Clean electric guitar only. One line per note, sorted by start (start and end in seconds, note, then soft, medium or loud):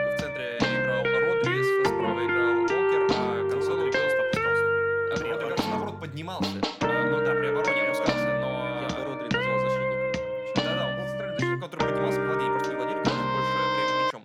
0.59 0.85 C3 soft
0.59 0.85 D#3 medium
0.59 0.85 A#3 medium
0.59 0.84 D4 medium
1.84 2.09 G3 medium
1.84 2.10 A#3 medium
1.84 2.10 F4 medium
1.84 2.10 A4 medium
3.09 3.34 G3 soft
3.09 3.34 A#3 medium
3.09 3.34 F4 medium
3.09 3.34 A4 medium
5.57 5.83 G3 soft
5.57 5.83 A#3 medium
5.57 5.82 F4 medium
5.57 5.82 A4 medium
6.82 7.07 C3 medium
6.82 7.07 D#3 medium
6.82 7.07 A#3 medium
6.82 7.07 D4 medium
8.05 8.31 C3 soft
8.05 8.31 D#3 medium
8.05 8.31 A#3 medium
8.05 8.31 D4 medium
10.55 10.80 C3 soft
10.55 10.80 D#3 medium
10.55 10.80 A#3 soft
10.55 10.80 D4 medium
13.04 13.30 C3 medium
13.04 13.29 D#3 medium
13.04 13.29 A#3 medium
13.04 13.29 D4 medium